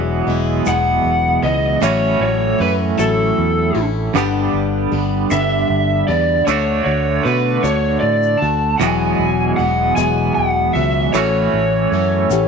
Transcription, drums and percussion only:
0.66 shaker medium
1.83 shaker loud
2.99 shaker loud
4.16 shaker medium
5.31 shaker loud
6.48 shaker loud
7.26 shaker soft
7.64 shaker loud
8.23 shaker soft
8.81 shaker medium
9.97 shaker loud
11.14 shaker loud
12.31 shaker loud

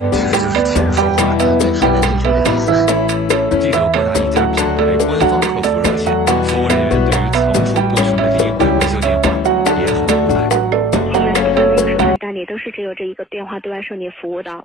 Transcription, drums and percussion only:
0.12 high bongo soft
0.12 maracas soft
0.33 high bongo medium
0.33 high timbale medium
0.33 maracas medium
0.54 high bongo soft
0.54 high timbale medium
0.54 claves medium
0.76 high bongo soft
0.76 low bongo medium
0.76 low timbale medium
0.76 maracas medium
0.97 high bongo soft
0.97 high timbale medium
0.97 maracas soft
1.18 high bongo medium
1.18 high timbale medium
1.18 claves medium
1.18 maracas medium
1.39 high timbale medium
1.39 maracas medium
1.60 high bongo medium
1.60 low timbale medium
1.60 maracas medium
1.81 high bongo soft
1.81 high timbale medium
1.81 maracas soft
2.02 high bongo medium
2.02 high timbale medium
2.02 claves medium
2.02 maracas medium
2.25 high bongo soft
2.25 high timbale medium
2.45 high bongo soft
2.45 low bongo medium
2.45 high timbale medium
2.45 low timbale medium
2.45 claves medium
2.45 maracas medium
2.67 high bongo soft
2.67 maracas soft
2.88 high bongo medium
2.88 high timbale medium
2.88 maracas medium
3.09 high timbale medium
3.09 maracas medium
3.30 high bongo medium
3.30 high timbale medium
3.30 low timbale medium
3.30 claves medium
3.30 maracas medium
3.51 high bongo soft
3.51 maracas soft
3.73 high bongo medium
3.73 high timbale medium
3.73 maracas medium
3.94 high bongo soft
3.94 high timbale medium
3.94 claves medium
4.15 high bongo soft
4.15 low bongo medium
4.15 low timbale medium
4.15 maracas medium
4.36 high bongo medium
4.36 high timbale medium
4.36 maracas soft
4.57 high bongo medium
4.57 high timbale medium
4.57 claves medium
4.57 maracas medium
4.79 high timbale medium
5.00 high bongo medium
5.00 low timbale medium
5.00 maracas medium
5.21 high bongo soft
5.21 high timbale medium
5.21 maracas soft
5.42 high bongo medium
5.42 high timbale medium
5.42 claves medium
5.42 maracas medium
5.63 high bongo soft
5.63 high timbale medium
5.63 maracas medium
5.84 high bongo soft
5.84 low bongo medium
5.84 high timbale medium
5.84 low timbale medium
5.84 claves medium
5.84 maracas medium
6.06 high bongo soft
6.06 maracas soft
6.27 high bongo medium
6.27 high timbale medium
6.27 maracas medium
6.49 high timbale medium
6.49 maracas medium
6.70 high bongo medium
6.70 high timbale medium
6.70 low timbale medium
6.70 claves medium
6.70 maracas medium
6.90 high bongo soft
6.90 maracas soft
7.12 high bongo medium
7.12 high timbale medium
7.12 maracas medium
7.33 high bongo soft
7.33 high timbale medium
7.33 claves medium
7.33 maracas medium
7.54 high bongo soft
7.54 low bongo medium
7.54 low timbale medium
7.54 maracas medium
7.76 high bongo soft
7.76 high timbale medium
7.76 maracas soft
7.96 high bongo medium
7.96 high timbale medium
7.96 claves medium
7.96 maracas medium
8.18 high timbale medium
8.39 high bongo medium
8.39 low timbale medium
8.39 maracas medium
8.60 high bongo soft
8.60 high timbale medium
8.60 maracas soft
8.81 high bongo medium
8.81 high timbale loud
8.81 claves medium
8.81 maracas medium
9.02 high bongo soft
9.02 high timbale medium
9.02 maracas medium
9.23 high bongo soft
9.23 low bongo medium
9.23 high timbale medium
9.23 low timbale medium
9.23 claves medium
9.23 maracas medium
9.45 high bongo soft
9.45 maracas soft
9.66 high bongo medium
9.66 high timbale medium
9.66 maracas medium
9.87 high timbale medium
9.87 maracas medium
10.08 high bongo medium
10.08 high timbale medium
10.08 low timbale medium
10.08 claves medium
10.08 maracas medium
10.30 high bongo soft
10.30 maracas soft
10.51 high bongo medium
10.51 high timbale medium
10.51 maracas medium
10.72 high bongo soft
10.72 high timbale medium
10.72 claves medium
10.93 high bongo soft
10.93 low bongo medium
10.93 low timbale medium
10.93 maracas medium
11.14 high bongo soft
11.14 low timbale medium
11.14 maracas soft
11.35 high bongo medium
11.35 high timbale medium
11.35 claves medium
11.35 maracas medium
11.57 high timbale medium
11.78 high bongo medium
11.78 maracas medium
11.99 high bongo soft
11.99 high timbale medium
11.99 maracas soft

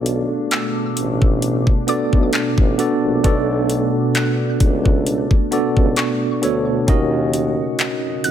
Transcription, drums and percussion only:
0.06 closed hi-hat medium
0.51 clap loud
0.51 closed hi-hat medium
0.97 closed hi-hat medium
1.22 kick medium
1.42 closed hi-hat medium
1.67 kick medium
1.88 closed hi-hat medium
2.13 kick medium
2.33 clap loud
2.33 closed hi-hat medium
2.58 kick loud
2.79 closed hi-hat medium
3.24 kick loud
3.24 closed hi-hat medium
3.70 closed hi-hat medium
4.15 clap loud
4.15 closed hi-hat medium
4.60 kick loud
4.60 closed hi-hat medium
4.86 kick loud
5.07 closed hi-hat medium
5.31 kick medium
5.52 closed hi-hat medium
5.77 kick medium
5.96 clap loud
5.96 closed hi-hat medium
6.43 closed hi-hat medium
6.88 kick loud
6.88 closed hi-hat medium
7.33 closed hi-hat medium
7.79 clap loud
7.79 closed hi-hat medium
8.24 closed hi-hat medium

